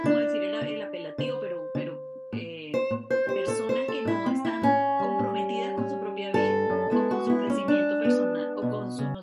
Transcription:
0.04 D3 D4
0.61 D3
1.18 D3 C5
1.75 D3
2.33 A2
2.74 C5
2.91 A2
3.10 C5
3.27 G4 C5
3.47 A2 A4
3.69 C5
3.88 A4
4.05 A2 E4
4.26 C4
4.45 E4
4.62 A2 C#4
5.00 G3
5.19 A2
5.77 A2 C#4
6.34 G2 A4
6.70 F#2
6.90 E2 G#3 B3 E4
7.11 F#4
7.27 B3 E4
7.47 E2 C#4
7.68 D4
8.05 E2 B3
8.62 B2
8.99 C#3

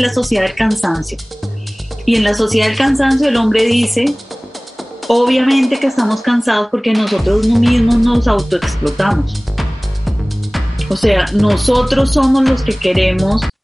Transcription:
Already playing: G#2
0.11 low conga
0.23 D#1, open hi-hat, shaker
0.35 shaker
0.47 mid tom, shaker
0.59 G#1
0.71 open hi-hat, low conga, shaker
0.83 shaker
0.95 G#1, mid tom, shaker
1.19 open hi-hat, shaker
1.31 low conga, shaker
1.43 G#2, mid tom, shaker
1.67 open hi-hat, shaker
1.79 G#1, shaker
1.91 mid tom, low conga, shaker
2.15 G#1, open hi-hat, shaker
2.27 shaker
2.39 mid tom, shaker
2.51 G#2, low conga
2.63 open hi-hat, shaker
2.75 shaker
2.87 A#1, mid tom, shaker
3.11 open hi-hat, low conga, shaker
3.23 shaker
3.35 G#1, mid tom, shaker
3.59 open hi-hat, mid tom, shaker
3.71 G#2, open hi-hat, low conga, shaker
3.83 mid tom, shaker
4.07 D#1, open hi-hat, mid tom, shaker
4.19 shaker
4.31 mid tom, low conga, shaker
4.43 G#1
4.55 open hi-hat, mid tom, shaker
4.67 shaker
4.79 G#1, mid tom, shaker
4.91 low conga
5.03 open hi-hat, mid tom, shaker
5.15 shaker
5.27 G#2, mid tom, shaker
5.39 mid tom
5.51 open hi-hat, mid tom, low conga, shaker
5.63 G#1, open hi-hat, mid tom, shaker
5.75 mid tom, shaker
5.87 mid tom
5.99 G#1, open hi-hat, mid tom, shaker
6.11 mid tom, low conga, shaker
6.95 snare
7.07 snare
7.19 G#1, kick, crash, low conga, shaker
7.43 open hi-hat, shaker
7.55 G#2, shaker
7.67 kick, clap, shaker
7.79 low conga
7.91 D#1, open hi-hat, shaker
8.03 shaker
8.15 kick, shaker
8.27 G#1
8.39 open hi-hat, low conga, shaker
8.51 shaker
8.63 G#1, kick, clap, shaker
8.87 open hi-hat, shaker
8.99 low conga, shaker
9.11 G#2, kick, shaker
9.35 open hi-hat, shaker
9.47 G#1, shaker
9.59 kick, clap, low conga, shaker
9.83 G#1, open hi-hat, shaker
9.95 shaker
10.07 kick, shaker
10.19 G#2, low conga
10.31 open hi-hat, shaker
10.43 shaker
10.55 A#1, kick, clap, shaker
10.79 open hi-hat, low conga, shaker
10.91 shaker
11.03 G#1, kick, shaker
11.27 open hi-hat, shaker
11.39 G#2, low conga, shaker
11.51 kick, clap, shaker
11.75 D#1, open hi-hat, shaker
11.87 shaker
11.99 kick, low conga, shaker
12.11 G#1
12.23 open hi-hat, shaker
12.35 shaker
12.47 G#1, kick, clap, shaker
12.59 low conga
12.71 open hi-hat, shaker
12.83 shaker
12.95 G#2, kick, shaker
13.19 open hi-hat, low conga, shaker
13.31 G#1, shaker
13.43 kick, clap, shaker

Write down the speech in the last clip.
La Sociedad del Cansancio. Y en La Sociedad del Cansancio el hombre dice Obviamente que estamos cansados porque nosotros mismos nos autoexplotamos. O sea, nosotros somos los que queremos,